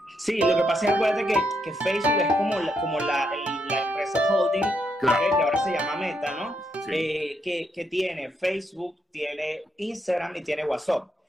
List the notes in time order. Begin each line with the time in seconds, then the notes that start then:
0.41 C5 E5
0.87 G4 G5
1.34 C5 B5
1.80 A4
2.04 D4 A5
2.30 G5
2.52 A4
2.76 F5
3.00 F4
3.46 A4
3.70 G4
4.15 D5 E5
4.62 B4 G5
5.08 D5 B5
5.32 A5
5.54 C5 G5
5.79 D4
6.26 C5
6.74 G4
7.20 C5
7.43 G4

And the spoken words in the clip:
Sí, lo que pasa es acuérdate que, que Facebook es como la, como la, la empresa holding, que ahora se llama Meta, ¿no? que, que tiene Facebook, tiene Instagram y tiene WhatsApp.